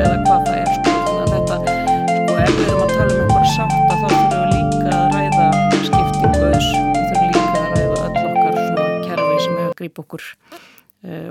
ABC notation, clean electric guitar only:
X:1
M:4/4
L:1/8
Q:1/4=148
K:Fmix
V:1 name="Clean electric guitar"
f g f g f e3 | f g f e z d c2 | g a g a g f3 | g a g f z g2 d |
f g f g f e3 | f g f e z d c2 |]